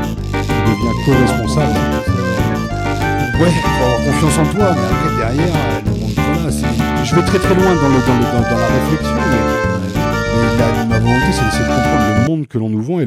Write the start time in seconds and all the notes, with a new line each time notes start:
Already playing: A1
0.02 short guiro
0.17 G1, high conga, long guiro
0.33 D4 G4 A#4
0.49 D4 G4 A#4, high conga, short guiro
0.65 C6, high conga, short guiro
0.81 A#1, high conga, low conga, long guiro
0.97 A#5
1.11 D2 D4 G4 C5 G5, high conga, short guiro
1.28 F5, short guiro
1.44 D2 C6, high conga, long guiro
1.59 D4 F#4 A4 F#5, high conga
1.75 D4 F#4 A4 D5, high conga, short guiro
1.91 C5, short guiro
2.07 F#2 D5, high conga, low conga, long guiro
2.17 B4
2.22 C5
2.37 A1 D4 F#4 A4, high conga, low conga, short guiro
2.50 C#5
2.54 D5, short guiro
2.70 G1 F5, high conga, long guiro
2.85 D4 G4 A#4
3.00 D4 G4 A4 G5, high conga, short guiro
3.18 high conga, short guiro
3.33 A#1 A#5, high conga, low conga, long guiro
3.63 C2 D4 G4 A4 D5 A#5, high conga, short guiro
3.81 short guiro
3.97 D2, high conga, long guiro
4.11 D4 F#4 A4
4.26 D4 F#4 C5, high conga, short guiro
4.44 short guiro
4.55 A4 F5
4.59 F#2 F#5, high conga, low conga, long guiro
4.75 F#4 D5
4.90 A1 D4 F#4 A4 C5, high conga, low conga, short guiro
5.07 short guiro
5.22 G1, high conga, long guiro
5.38 D4 G4 A#4, high conga
5.54 D4 G4 A#4, high conga, short guiro
5.70 short guiro
5.85 A#1, high conga, low conga, long guiro
6.16 D2 D4 G4 C5, high conga, short guiro
6.33 short guiro
6.49 D2, high conga, long guiro
6.63 D4 F#4 A4, high conga
6.79 D4 F#4 A4, high conga, short guiro
6.96 high conga, short guiro
7.07 A4 F5
7.11 F#2 F#5, high conga, long guiro
7.27 F#4 D5, low conga
7.43 A1 D4 F#4 A4 D5, low conga, short guiro
7.59 A#4 D5, low conga, short guiro
7.75 G1, high conga, long guiro
7.90 D4 G4 A#4
8.06 D4 G4 A4, high conga, short guiro
8.22 D5 F#5, high conga, short guiro
8.37 A#1 D5 G5, high conga, low conga, long guiro
8.55 C5 D#5
8.68 D2 D4 G4 A4, high conga, short guiro
8.85 A#4 D5, short guiro
9.00 D2 A4 D5, high conga, long guiro
9.17 D4 F#4 A4 C5
9.32 D4 F#4 A4, high conga, short guiro
9.48 short guiro
9.63 F#2, high conga, low conga, long guiro
9.94 A1 D4 F#4 A4 D5, high conga, short guiro
10.11 A#4 D5, short guiro
10.26 G1, high conga, long guiro
10.42 D4 G4 A#4
10.58 D4 G4 A#4 D#5, high conga, short guiro
10.74 D5 F#5, short guiro
10.90 A#1 D5 G5, high conga, low conga, long guiro
11.06 G5 A#5
11.21 C2 D4 G4 A#4, high conga, short guiro
11.37 D#5 G5, short guiro
11.53 D2 D5 F#5, high conga, long guiro
11.68 D4 F#4 A4 D5 F#5
11.83 D4 F#4 A4, high conga, short guiro
12.00 short guiro
12.16 F#2, high conga, low conga, long guiro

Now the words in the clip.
Ouais, tu deviens co-responsable. Ouais, faut avoir confiance en toi, mais après Ouais. derrière euh, le monde, voilà, c'est mais je vais très très loin dans le dans le dans, dans la réflexion, T'as mais raison, t'as raison. mais la, ma volonté c'est d'essayer de comprendre le monde que l'on nous vend et